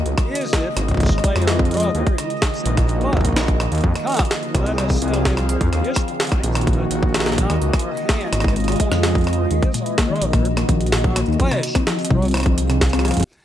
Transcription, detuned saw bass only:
X:1
M:4/4
L:1/16
Q:1/4=127
K:Ebdor
V:1 name="Detuned saw bass" clef=bass
D,, z4 z A,,,4 z F,,4- F,, | E,, z4 z B,,,4 B,,,4- B,,, E,, | F,, z4 z C,,4 C,,4- C,, F,, | E,, z4 z B,,,4 B,,,4- B,,, E,, |
D,, z4 z A,,,4 z F,,4- F,, | E,, z4 z B,,,4 B,,,4- B,,, E,, | F,, z4 z C,,4 C,,4- C,, F,, |]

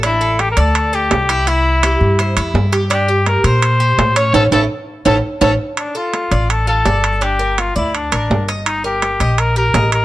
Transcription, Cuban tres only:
X:1
M:4/4
L:1/8
Q:1/4=167
K:Dm
V:1 name="Cuban tres"
D A2 d2 A2 E | E2 G2 c E2 G | D G2 B2 G2 ^C | [^CEA] [CEA] z2 [CEA] z [CEA] z |
z A2 d2 F d2 | D B2 d2 B2 _e- | _e B2 e2 G e2 |]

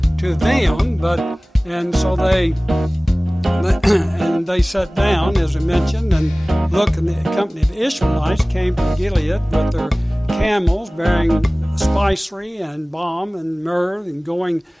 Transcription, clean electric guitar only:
X:1
M:4/4
L:1/16
Q:"Swing 16ths" 1/4=79
K:Ebdor
V:1 name="Clean electric guitar"
z2 [B,EG] [B,EG] z2 [B,EG] z3 [B,EG] [B,EG] z2 [B,EG] z | z2 [A,CF] [A,CF] z2 [A,CF] z3 [A,CF] [A,CF] z2 [A,CF] z | z2 [G,B,E] [G,B,E] z2 [G,B,E] z3 [G,B,E] [G,B,E] z2 [G,B,E] z | z2 [A,CE] [A,CE] z2 [A,CE] z3 [A,CE] [A,CE] z2 [A,CE] z |]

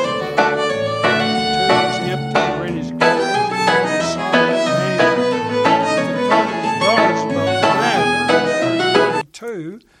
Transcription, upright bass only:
X:1
M:4/4
L:1/8
Q:1/4=182
K:E
V:1 name="Upright bass" clef=bass
=D,,4 A,,,4 | =D,,2 B,,,2 C,,2 D,,2 | E,,4 B,,,4 | E,,4 C,,2 B,,,2 |
A,,,4 E,,,4 | A,,,4 G,,,2 F,,,2 | E,,,4 B,,,4 |]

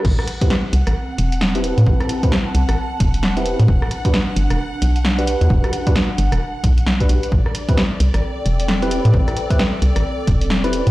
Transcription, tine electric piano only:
X:1
M:4/4
L:1/16
Q:"Swing 16ths" 1/4=132
K:Ador
V:1 name="Tine electric piano"
z3 [CEGB] z8 z [CEGB]3- | [CEGB]3 [CEGB] z8 z [CEGB]3 | z3 [DFGB] z8 z [DFGB]3- | [DFGB]3 [DFGB] z8 z [DFGB]3 |
z3 [CEGB] z8 z [CEGB]3- | [CEGB]3 [CEGB] z8 z [CEGB]3 |]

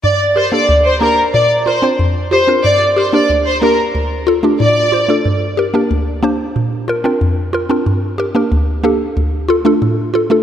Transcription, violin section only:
X:1
M:4/4
L:1/16
Q:1/4=92
K:Gm
V:1 name="Violin section"
d z c d z c B z d z c z3 c z | d z c d z c B z4 z d3 z | z16 | z16 |]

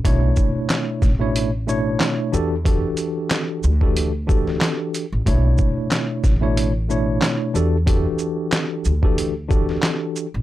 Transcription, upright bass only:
X:1
M:4/4
L:1/16
Q:"Swing 16ths" 1/4=92
K:Edor
V:1 name="Upright bass" clef=bass
B,,,2 z4 A,,,6 z2 E,,2- | E,,2 z4 D,,6 z3 A,,, | B,,,2 z4 A,,,6 z2 E,,2- | E,,2 z4 D,,6 z3 A,,, |]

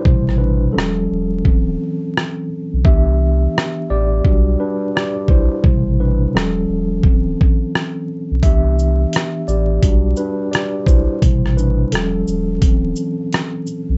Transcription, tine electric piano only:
X:1
M:4/4
L:1/8
Q:"Swing 16ths" 1/4=86
K:Dmix
V:1 name="Tine electric piano"
[Ec] [DB] A4- A z | [Ge]3 [Gd]2 [DB] [Gd] [Ec]- | [Ec] [DB] A4- A z | [Ge]3 [Gd]2 [DB] [Gd] [Ec]- |
[Ec] [DB] A4- A z |]
V:2 name="Tine electric piano" clef=bass
[B,,C,G,]2 [^E,G,^C] z [=E,F,=C]3 z | [E,B,D] z3 [G,DF] z3 | [B,,C,G,]2 [^E,G,^C]2 [=E,F,=C]4 | [E,B,D]3 z [G,DF] z3 |
[B,,C,G,]2 [^E,G,^C]2 [=E,F,=C] z3 |]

